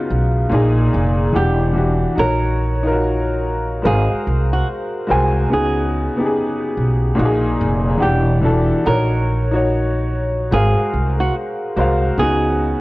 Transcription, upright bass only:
0.11 0.45 B1 medium
0.52 0.86 A#1 loud
0.94 1.28 F1 medium
1.36 2.04 E1 loud
2.18 3.81 A#1 loud
3.85 4.05 G#1 loud
4.10 muted upright bass stroke soft
4.27 4.61 C2 medium
5.10 5.44 C2 medium
5.52 6.07 C#2 medium
6.77 7.11 B1 medium
7.19 7.53 A#1 loud
7.61 7.95 F1 medium
8.03 8.71 E1 loud
8.86 10.48 A#1 loud
10.52 10.72 G#1 loud
10.77 muted upright bass stroke medium
10.93 11.28 C2 medium
11.77 12.11 C2 medium
12.18 12.73 C#2 medium

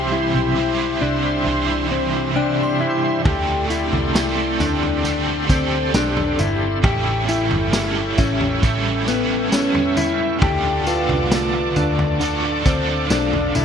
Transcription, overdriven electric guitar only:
0.00 0.56 C3 medium
0.00 0.56 E3 medium
0.00 0.54 G3 medium
0.00 0.57 C4 medium
0.00 0.58 E4 medium
0.00 0.60 C5 loud
0.55 1.47 G3 medium
0.55 1.49 C4 medium
0.55 1.47 E4 medium
0.60 1.52 C5 medium
1.44 3.24 C3 medium
1.44 3.24 E3 medium
1.44 3.25 G3 medium
1.49 3.26 C4 medium
1.49 3.27 E4 medium
1.49 3.28 C5 medium
3.24 4.14 D3 medium
3.24 4.13 A3 medium
3.24 4.14 C4 medium
3.24 4.16 G4 medium
3.24 4.18 A4 medium
4.13 5.04 A3 medium
4.13 5.04 C4 medium
4.13 5.06 G4 medium
4.19 5.07 A4 medium
5.03 5.49 D3 medium
5.03 5.49 A3 medium
5.03 5.50 C4 medium
5.03 5.49 G4 medium
5.07 5.46 A4 medium
5.47 6.85 G4 medium
5.47 6.86 A4 medium
5.53 6.84 C4 soft
6.82 7.73 A2 medium
6.82 7.73 E3 medium
6.82 7.70 G3 loud
6.82 7.73 C#4 medium
6.82 7.74 E4 medium
6.86 7.77 A4 loud
7.72 8.62 G3 medium
7.72 8.63 C#4 medium
7.72 8.63 E4 medium
7.77 8.65 A4 medium
8.61 9.07 A2 medium
8.61 9.07 E3 medium
8.61 9.08 G3 medium
8.61 9.08 C#4 medium
8.61 9.07 E4 medium
8.61 9.04 A4 medium
9.06 10.42 E4 medium
9.06 10.47 A4 medium
9.10 10.41 G3 soft
9.10 10.43 C#4 medium
10.39 12.18 D3 medium
10.39 12.20 A3 medium
10.44 12.21 D4 medium
10.44 12.21 F4 loud
10.44 12.22 A4 medium
12.19 12.65 D3 medium
12.19 12.66 A3 medium
12.19 12.66 D4 medium
12.19 12.66 F4 medium
12.23 12.63 A4 medium
12.64 13.64 F4 soft
12.64 13.64 A4 medium
12.69 13.64 D4 soft

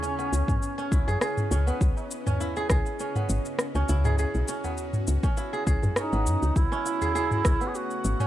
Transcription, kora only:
0.00 0.18 B3 medium
0.00 0.78 C#4 medium
0.00 0.91 E4 medium
0.00 1.07 G#4 loud
0.19 1.67 B3 medium
0.78 1.51 C#4 loud
0.92 2.40 E4 medium
1.08 1.21 G#4 loud
1.21 2.56 G#4 loud
1.51 2.26 C#4 medium
1.67 3.16 B3 medium
2.27 3.00 C#4 medium
2.41 3.89 E4 medium
2.57 2.70 G#4 loud
2.70 4.05 G#4 loud
3.00 3.75 C#4 medium
3.16 4.64 B3 medium
3.75 4.48 C#4 loud
3.89 5.37 E4 medium
4.05 4.18 G#4 loud
4.19 5.53 G#4 medium
4.49 5.23 C#4 medium
4.64 6.12 B3 medium
5.24 5.96 C#4 loud
5.37 6.85 E4 medium
5.53 5.66 G#4 loud
5.67 7.01 G#4 loud
5.97 6.71 C#4 medium
6.13 7.61 B3 medium
6.72 7.44 C#4 loud
6.86 8.26 E4 medium
7.02 7.15 G#4 loud
7.15 8.26 G#4 loud
7.45 8.20 C#4 medium
7.61 8.26 B3 medium
8.20 8.26 C#4 loud

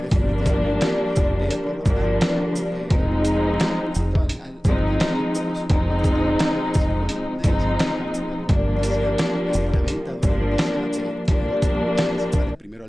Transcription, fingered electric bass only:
0.12 0.78 G1 loud
1.17 1.49 F1 medium
1.86 2.18 G1 medium
2.91 3.57 F1 loud
3.96 4.28 F1 loud
4.65 4.97 G1 loud
5.70 6.36 F1 loud
6.76 7.07 F1 medium
7.44 7.77 G1 medium
8.49 9.15 G1 loud
9.54 9.86 F1 medium
10.23 10.56 G1 loud

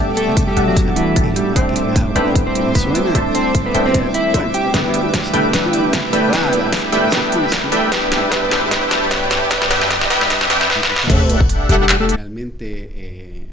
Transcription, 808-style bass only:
0.00 0.55 E1 medium
0.57 1.15 E1 loud
1.16 1.24 E1 medium
1.56 2.14 D1 medium
2.16 3.13 D1 loud
3.15 3.73 D1 loud
3.75 4.32 D1 medium
4.34 4.42 D1 loud
4.74 5.32 G1 medium
5.34 5.52 G1 medium
5.53 6.11 G1 loud
6.13 6.31 G1 loud
6.33 6.91 G1 medium
6.93 7.11 G1 loud
7.12 7.70 G1 loud
7.72 7.90 A1 loud
7.92 8.30 A1 loud
8.32 8.70 A1 loud
8.71 9.09 A1 loud
9.11 9.49 A1 medium
9.51 9.69 A1 loud
9.71 9.89 A1 loud
9.91 10.09 A1 medium
10.10 10.29 A1 loud
10.30 10.48 A1 loud
10.50 10.68 A1 loud
11.10 11.68 E1 medium
11.69 12.17 E1 loud

